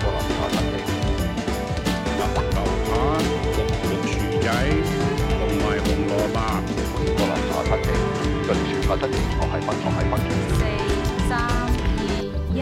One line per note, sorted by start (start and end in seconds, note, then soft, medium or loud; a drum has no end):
0.00 0.18 A2 medium
0.00 0.19 D3 medium
0.00 0.27 D3 medium
0.00 0.19 A3 medium
0.00 0.27 A3 medium
0.00 0.18 D4 medium
0.00 0.17 F#4 medium
0.00 0.15 A4 medium
0.00 kick loud
0.00 ride medium
0.16 0.28 D4 medium
0.16 0.29 F#4 medium
0.16 0.28 A4 medium
0.16 muted upright bass stroke medium
0.16 snare soft
0.16 ride medium
0.29 0.48 B2 loud
0.29 0.48 D3 medium
0.29 0.57 D3 medium
0.29 0.48 A3 medium
0.29 0.57 B3 medium
0.29 0.49 D4 medium
0.29 0.48 F#4 medium
0.29 0.47 A4 medium
0.29 0.49 A4 medium
0.29 snare loud
0.29 ride medium
0.48 0.58 D4 soft
0.48 0.59 F#4 medium
0.48 0.59 A4 medium
0.48 0.60 C5 medium
0.48 muted upright bass stroke medium
0.48 snare soft
0.48 ride medium
0.59 0.77 A2 medium
0.59 0.87 D3 medium
0.59 0.78 A3 medium
0.59 0.87 A3 medium
0.59 0.78 D4 medium
0.59 0.77 F#4 medium
0.59 0.88 A4 loud
0.59 0.75 A4 medium
0.59 kick loud
0.59 snare soft
0.59 ride medium
0.76 0.88 D4 soft
0.76 0.88 F#4 soft
0.76 0.88 A4 medium
0.76 muted upright bass stroke medium
0.76 ride medium
0.87 1.07 F#2 medium
0.87 1.07 D3 medium
0.87 1.16 D3 medium
0.87 1.07 A3 medium
0.87 1.16 B3 medium
0.87 1.08 D4 medium
0.87 1.07 F#4 medium
0.87 1.06 A4 medium
0.87 1.18 C5 medium
0.87 snare loud
0.87 ride loud
1.07 1.17 D4 soft
1.07 1.18 F#4 soft
1.07 1.18 A4 medium
1.07 muted upright bass stroke medium
1.07 kick medium
1.07 snare soft
1.07 ride medium
1.17 1.37 D2 medium
1.17 1.45 D3 medium
1.17 1.37 D3 medium
1.17 1.45 A3 loud
1.17 1.37 A3 medium
1.17 1.37 D4 medium
1.17 1.37 F#4 medium
1.17 1.36 A4 medium
1.17 1.37 D5 medium
1.17 kick loud
1.17 ride medium
1.37 1.46 D4 soft
1.37 1.47 F#4 soft
1.37 1.47 A4 medium
1.37 1.46 F5 medium
1.37 muted upright bass stroke medium
1.37 snare soft
1.37 ride medium
1.46 1.66 C2 medium
1.46 1.66 D3 medium
1.46 1.75 D3 medium
1.46 1.66 A3 medium
1.46 1.75 B3 medium
1.46 1.66 D4 medium
1.46 1.65 F#4 medium
1.46 1.64 A4 medium
1.46 1.76 F#5 medium
1.46 snare loud
1.46 ride medium
1.65 1.76 D4 soft
1.65 1.77 F#4 medium
1.65 1.76 A4 medium
1.65 muted upright bass stroke medium
1.65 snare soft
1.65 ride medium
1.77 1.95 B1 medium
1.77 2.04 D3 medium
1.77 1.96 A3 medium
1.77 2.04 A3 medium
1.77 1.96 D4 medium
1.77 1.96 F#4 medium
1.77 1.95 A4 medium
1.77 kick loud
1.77 ride medium
1.96 2.05 D4 medium
1.96 2.06 F#4 medium
1.96 2.06 A4 medium
1.96 muted upright bass stroke medium
1.96 ride medium
2.05 2.24 C#2 loud
2.05 2.25 D3 loud
2.05 2.33 D3 medium
2.05 2.25 A3 medium
2.05 2.34 B3 medium
2.05 2.25 D4 loud
2.05 2.25 F#4 medium
2.05 2.24 A4 loud
2.05 snare loud
2.05 ride medium
2.25 2.35 D4 soft
2.25 2.36 F#4 medium
2.25 2.36 A4 medium
2.25 muted upright bass stroke medium
2.25 kick medium
2.25 snare soft
2.25 ride medium
2.35 2.54 D2 medium
2.35 2.63 D3 medium
2.35 2.55 D3 medium
2.35 2.63 A3 medium
2.35 2.55 A3 medium
2.35 2.55 D4 medium
2.35 2.55 F#4 loud
2.35 2.53 A4 loud
2.35 kick loud
2.35 ride medium
2.55 2.64 D4 medium
2.55 2.65 F#4 medium
2.55 2.65 A4 medium
2.55 muted upright bass stroke medium
2.55 ride medium
2.64 2.83 B1 medium
2.64 2.84 D3 medium
2.64 2.92 D3 medium
2.64 2.84 A3 medium
2.64 2.93 B3 loud
2.64 2.84 D4 medium
2.64 2.85 F#4 medium
2.64 2.83 A4 medium
2.64 2.83 A4 loud
2.64 snare loud
2.64 ride medium
2.83 2.95 D4 soft
2.83 2.96 F#4 medium
2.83 2.95 A4 medium
2.83 2.92 C5 medium
2.83 muted upright bass stroke medium
2.83 snare soft
2.83 ride medium
2.92 3.13 C2 medium
2.92 3.22 D3 medium
2.92 3.13 A3 medium
2.92 3.22 A3 medium
2.92 3.14 D4 medium
2.92 3.22 A4 medium
2.92 kick loud
2.92 snare soft
2.92 ride medium
2.97 3.14 F#4 medium
2.97 3.13 A4 medium
3.14 3.24 D4 soft
3.14 3.24 F#4 soft
3.14 3.24 A4 medium
3.14 muted upright bass stroke medium
3.14 ride medium
3.23 3.42 C#2 medium
3.23 3.51 D3 medium
3.23 3.43 D3 medium
3.23 3.43 A3 medium
3.23 3.51 B3 medium
3.23 3.43 D4 medium
3.23 3.44 F#4 medium
3.23 3.43 A4 medium
3.23 3.52 C5 medium
3.23 snare loud
3.23 ride loud
3.43 3.54 D4 soft
3.43 3.54 F#4 soft
3.43 3.54 A4 medium
3.43 muted upright bass stroke medium
3.43 kick medium
3.43 snare soft
3.43 ride medium
3.53 3.71 D2 medium
3.53 3.81 G2 medium
3.53 3.81 D3 medium
3.53 3.73 G3 medium
3.53 3.73 D4 medium
3.53 3.73 G4 medium
3.53 3.71 B4 medium
3.53 3.72 D5 medium
3.53 kick loud
3.53 ride medium
3.72 3.83 D4 soft
3.72 3.83 G4 soft
3.72 3.83 B4 medium
3.72 3.82 F5 medium
3.72 muted upright bass stroke medium
3.72 snare soft
3.72 ride medium
3.82 4.02 E2 loud
3.82 4.10 G2 medium
3.82 4.10 E3 medium
3.82 4.02 G3 medium
3.82 4.02 D4 medium
3.82 4.02 G4 medium
3.82 4.01 B4 medium
3.82 4.11 D5 medium
3.82 snare loud
3.82 ride medium
4.03 4.12 D4 soft
4.03 4.13 G4 soft
4.03 4.13 B4 medium
4.03 muted upright bass stroke medium
4.03 ride medium
4.11 4.31 D2 medium
4.11 4.39 G2 medium
4.11 4.39 D3 loud
4.11 4.31 G3 medium
4.11 4.32 D4 medium
4.11 4.31 G4 medium
4.11 kick loud
4.11 snare soft
4.11 ride medium
4.15 4.30 B4 medium
4.31 4.42 D4 soft
4.31 4.42 G4 medium
4.31 4.42 B4 medium
4.31 muted upright bass stroke medium
4.31 ride medium
4.40 4.60 F#2 medium
4.40 4.68 G2 medium
4.40 4.69 E3 medium
4.40 4.61 G3 medium
4.40 4.61 D4 medium
4.40 4.62 G4 medium
4.40 4.61 B4 loud
4.40 snare loud
4.40 ride medium
4.61 4.70 D4 soft
4.61 4.71 G4 medium
4.61 4.71 B4 medium
4.61 muted upright bass stroke medium
4.61 kick medium
4.61 snare soft
4.61 ride medium
4.70 4.98 G2 medium
4.70 4.90 G2 medium
4.70 4.98 D3 loud
4.70 4.90 G3 medium
4.70 4.90 D4 medium
4.70 4.90 G4 medium
4.70 4.88 B4 medium
4.70 5.18 F5 loud
4.70 kick loud
4.70 ride medium
4.89 4.99 D4 soft
4.89 4.99 G4 medium
4.89 5.00 B4 medium
4.89 muted upright bass stroke medium
4.89 snare soft
4.89 ride medium
4.99 5.27 G2 medium
4.99 5.19 A2 medium
4.99 5.28 E3 loud
4.99 5.19 G3 medium
4.99 5.19 D4 medium
4.99 5.19 G4 medium
4.99 5.17 B4 medium
4.99 snare loud
4.99 ride medium
5.18 5.29 D4 soft
5.18 5.30 G4 soft
5.18 5.29 B4 medium
5.18 5.30 G5 medium
5.18 muted upright bass stroke medium
5.18 ride medium
5.29 5.57 G2 medium
5.29 5.48 B2 medium
5.29 5.57 D3 medium
5.29 5.49 G3 medium
5.29 5.49 D4 medium
5.29 5.48 G4 medium
5.29 5.46 B4 medium
5.29 5.49 F5 medium
5.29 kick loud
5.29 ride medium
5.47 5.57 D4 soft
5.47 5.58 G4 medium
5.47 5.58 B4 medium
5.47 5.60 D5 medium
5.47 muted upright bass stroke medium
5.47 ride medium
5.58 5.78 B1 loud
5.58 5.87 G2 medium
5.58 5.87 E3 loud
5.58 5.78 G3 medium
5.58 5.78 D4 medium
5.58 5.77 G4 medium
5.58 5.77 A4 medium
5.58 5.75 B4 medium
5.58 snare loud
5.58 ride medium
5.76 5.87 D4 soft
5.76 5.88 G4 medium
5.76 5.88 B4 medium
5.76 6.64 B4 loud
5.76 muted upright bass stroke medium
5.76 kick medium
5.76 snare soft
5.76 ride medium
5.88 6.07 D2 medium
5.88 6.16 G2 medium
5.88 6.16 D3 loud
5.88 6.07 G3 medium
5.88 6.08 D4 medium
5.88 6.08 G4 medium
5.88 6.06 B4 medium
5.88 kick loud
5.88 ride medium
6.08 6.18 D4 soft
6.08 6.18 G4 medium
6.08 6.18 B4 medium
6.08 muted upright bass stroke medium
6.08 snare soft
6.08 ride medium
6.18 6.36 A1 loud
6.18 6.46 G2 medium
6.18 6.46 E3 medium
6.18 6.37 G3 medium
6.18 6.38 D4 loud
6.18 6.37 G4 loud
6.18 6.35 B4 loud
6.18 snare loud
6.18 ride medium
6.36 6.47 D4 medium
6.36 6.47 G4 medium
6.36 6.47 B4 medium
6.36 muted upright bass stroke medium
6.36 snare soft
6.36 ride medium
6.47 6.66 B1 medium
6.47 6.75 G2 medium
6.47 6.75 D3 medium
6.47 6.66 G3 medium
6.47 6.67 D4 medium
6.47 6.66 G4 medium
6.47 6.64 B4 medium
6.47 kick loud
6.47 snare soft
6.47 ride medium
6.66 6.76 D4 soft
6.66 6.77 G4 medium
6.66 6.77 B4 medium
6.66 muted upright bass stroke medium
6.66 ride medium
6.76 6.95 C2 medium
6.76 7.04 G2 medium
6.76 7.04 E3 loud
6.76 6.96 G3 medium
6.76 6.96 D4 medium
6.76 6.95 G4 medium
6.76 6.94 B4 medium
6.76 snare loud
6.76 ride medium
6.96 7.06 D4 medium
6.96 7.07 G4 medium
6.96 7.06 B4 medium
6.96 muted upright bass stroke medium
6.96 kick medium
6.96 snare soft
6.96 ride medium
7.05 7.24 D2 loud
7.05 7.33 D3 medium
7.05 7.25 D3 medium
7.05 7.34 A3 loud
7.05 7.26 A3 medium
7.05 7.26 D4 loud
7.05 7.25 F#4 loud
7.05 7.23 A4 loud
7.05 kick loud
7.05 ride medium
7.24 7.35 D4 soft
7.24 7.36 F#4 medium
7.24 7.35 A4 medium
7.24 7.36 C5 medium
7.24 muted upright bass stroke medium
7.24 ride medium
7.35 7.54 B1 medium
7.35 7.63 D3 medium
7.35 7.55 D3 medium
7.35 7.55 A3 medium
7.35 7.63 B3 medium
7.35 7.55 D4 medium
7.35 7.55 F#4 medium
7.35 7.53 A4 medium
7.35 7.65 D5 medium
7.35 snare loud
7.35 ride medium
7.54 7.65 D4 soft
7.54 7.66 F#4 medium
7.54 7.65 A4 medium
7.54 muted upright bass stroke medium
7.54 ride medium
7.65 7.83 A1 medium
7.65 7.92 D3 medium
7.65 7.84 A3 medium
7.65 7.93 A3 medium
7.65 7.85 D4 medium
7.65 7.83 F#4 medium
7.65 7.82 A4 medium
7.65 7.84 C5 loud
7.65 kick loud
7.65 ride medium
7.83 7.93 D4 soft
7.83 7.94 F#4 soft
7.83 7.94 A4 medium
7.83 8.41 A4 loud
7.83 muted upright bass stroke medium
7.83 ride medium
7.93 8.12 G1 medium
7.93 8.13 D3 medium
7.93 8.22 D3 medium
7.93 8.13 A3 medium
7.93 8.22 B3 medium
7.93 8.13 D4 medium
7.93 8.11 F#4 medium
7.93 8.11 A4 medium
7.93 snare loud
7.93 ride medium
8.12 8.24 D4 soft
8.12 8.24 F#4 soft
8.12 8.23 A4 medium
8.12 muted upright bass stroke medium
8.12 snare medium
8.20 8.43 A1 medium
8.20 8.43 A2 medium
8.20 8.52 A2 medium
8.20 8.43 E3 loud
8.20 8.52 E3 loud
8.20 8.43 A3 loud
8.20 8.42 C#4 medium
8.20 8.42 E4 medium
8.20 snare medium
8.20 ride medium
8.24 8.40 A4 loud
8.24 kick loud
8.41 8.51 A3 medium
8.41 8.52 C#4 medium
8.41 8.52 E4 medium
8.41 8.52 A4 medium
8.41 muted upright bass stroke medium
8.41 snare soft
8.41 ride medium
8.52 8.72 C#2 medium
8.52 8.72 A2 medium
8.52 8.81 A2 medium
8.52 8.72 E3 medium
8.52 8.81 F#3 medium
8.52 8.72 A3 medium
8.52 8.72 C#4 medium
8.52 8.71 E4 loud
8.52 8.70 A4 loud
8.52 snare loud
8.52 ride loud
8.71 8.79 A3 medium
8.71 8.81 C#4 medium
8.71 8.82 E4 medium
8.71 8.82 A4 medium
8.71 muted upright bass stroke medium
8.71 snare soft
8.71 ride medium
8.81 9.01 E2 medium
8.81 9.10 A2 medium
8.81 9.11 E3 medium
8.81 9.01 A3 medium
8.81 9.02 C#4 medium
8.81 9.01 E4 medium
8.81 9.00 A4 medium
8.81 kick loud
8.81 snare soft
8.81 ride medium
9.01 9.11 A3 medium
9.01 9.12 C#4 medium
9.01 9.12 E4 medium
9.01 9.12 A4 medium
9.01 muted upright bass stroke medium
9.01 ride medium
9.11 9.31 F#2 medium
9.11 9.39 A2 medium
9.11 9.31 A2 medium
9.11 9.32 E3 medium
9.11 9.40 F#3 medium
9.11 9.32 A3 medium
9.11 9.32 C#4 medium
9.11 9.31 E4 loud
9.11 9.30 A4 loud
9.11 snare loud
9.11 ride loud
9.30 9.40 A3 soft
9.30 9.41 C#4 soft
9.30 9.42 E4 soft
9.30 9.42 A4 medium
9.30 9.40 B5 loud
9.30 kick medium
9.30 ride medium
9.40 9.69 G2 medium
9.40 9.60 G2 medium
9.40 9.69 D3 loud
9.40 9.61 G3 medium
9.40 9.61 D4 medium
9.40 9.60 G4 loud
9.40 9.58 B4 medium
9.40 9.61 A5 loud
9.40 kick loud
9.40 ride medium
9.59 9.69 D4 soft
9.59 9.70 G4 soft
9.59 9.70 B4 medium
9.59 9.71 G5 medium
9.59 muted upright bass stroke medium
9.59 snare soft
9.59 ride medium
9.70 9.98 G2 medium
9.70 9.89 A2 medium
9.70 9.99 E3 medium
9.70 9.90 G3 medium
9.70 9.90 D4 medium
9.70 9.89 G4 medium
9.70 9.88 B4 medium
9.70 9.90 F#5 medium
9.70 snare loud
9.70 ride loud
9.89 9.99 D4 soft
9.89 10.00 G4 medium
9.89 10.00 B4 medium
9.89 10.00 E5 loud
9.89 muted upright bass stroke medium
9.89 snare soft
9.89 ride medium
9.99 10.28 G2 medium
9.99 10.19 B2 medium
9.99 10.29 D3 medium
9.99 10.19 G3 medium
9.99 10.20 D4 medium
9.99 10.20 G4 medium
9.99 10.18 B4 medium
9.99 10.19 D5 medium
9.99 kick loud
9.99 ride medium
10.19 10.30 D4 soft
10.19 10.30 G4 soft
10.19 10.30 B4 medium
10.19 10.49 D5 medium
10.19 muted upright bass stroke medium
10.19 ride medium
10.30 10.58 G2 medium
10.30 10.49 G2 loud
10.30 10.58 E3 medium
10.30 10.50 G3 medium
10.30 10.49 D4 medium
10.30 10.49 G4 medium
10.30 10.47 B4 medium
10.30 snare loud
10.30 ride medium
10.48 10.59 D4 soft
10.48 10.60 G4 soft
10.48 10.59 B4 medium
10.48 muted upright bass stroke medium
10.48 kick medium
10.48 snare soft
10.48 ride medium
10.58 10.79 D2 medium
10.58 10.78 D3 medium
10.58 10.87 D3 medium
10.58 10.79 A3 medium
10.58 10.87 A3 loud
10.58 10.79 D4 loud
10.58 10.78 F#4 medium
10.58 10.77 A4 loud
10.58 kick loud
10.58 ride medium
10.78 10.89 D4 soft
10.78 10.89 F#4 medium
10.78 10.89 A4 medium
10.78 10.90 A5 loud
10.78 muted upright bass stroke medium
10.78 snare soft
10.78 ride medium
10.89 11.08 C2 medium
10.89 11.08 D3 medium
10.89 11.17 D3 medium
10.89 11.09 A3 medium
10.89 11.17 B3 loud
10.89 11.08 D4 medium
10.89 11.07 F#4 medium
10.89 11.06 A4 medium
10.89 11.08 E5 medium
10.89 snare loud
10.89 ride loud
11.07 11.17 D4 soft
11.07 11.17 F#4 medium
11.07 11.18 A4 medium
11.07 11.17 A5 medium
11.07 muted upright bass stroke medium
11.07 snare soft
11.07 ride medium
11.16 11.37 A1 medium
11.16 11.46 D3 medium
11.16 11.37 A3 medium
11.16 11.47 A3 medium
11.16 11.38 D4 medium
11.16 11.37 F#4 medium
11.16 11.35 A4 medium
11.16 11.37 B5 loud
11.16 kick loud
11.16 snare soft
11.16 ride medium
11.37 11.47 D4 soft
11.37 11.47 F#4 medium
11.37 11.48 A4 medium
11.37 11.49 A5 loud
11.37 muted upright bass stroke medium
11.37 ride medium
11.48 11.67 F#1 loud
11.48 11.67 D3 medium
11.48 11.76 D3 medium
11.48 11.68 A3 medium
11.48 11.76 B3 loud
11.48 11.68 D4 medium
11.48 11.67 F#4 medium
11.48 11.65 A4 medium
11.48 11.67 E5 medium
11.48 snare loud
11.48 ride loud
11.67 11.78 D4 soft
11.67 11.78 F#4 medium
11.67 11.78 A4 medium
11.67 11.79 A5 loud
11.67 muted upright bass stroke medium
11.67 kick medium
11.67 snare soft
11.67 ride medium
11.77 11.97 A1 medium
11.77 11.97 A2 medium
11.77 12.05 A2 medium
11.77 11.97 E3 medium
11.77 12.06 E3 loud
11.77 11.97 A3 medium
11.77 11.97 C#4 medium
11.77 11.96 E4 medium
11.77 11.95 A4 medium
11.77 11.97 B5 loud
11.77 kick loud
11.77 ride medium
11.96 12.07 A3 soft
11.96 12.08 C#4 soft
11.96 12.08 E4 medium
11.96 12.07 A4 medium
11.96 12.08 A5 loud
11.96 muted upright bass stroke medium
11.96 snare soft
11.96 ride medium
12.06 12.21 C#2 medium
12.06 12.21 A2 medium
12.06 12.21 E3 medium
12.06 12.21 F#3 loud
12.06 12.21 A3 medium
12.06 12.21 C#4 medium
12.06 12.21 E4 medium
12.06 12.21 A4 medium
12.06 12.21 E5 medium
12.06 snare loud
12.06 ride medium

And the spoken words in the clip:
饭。楼下国木树仔，同埋红萝卜。欢迎光临茶餐厅。这里是茶餐厅，我系方，我系方。四三二一，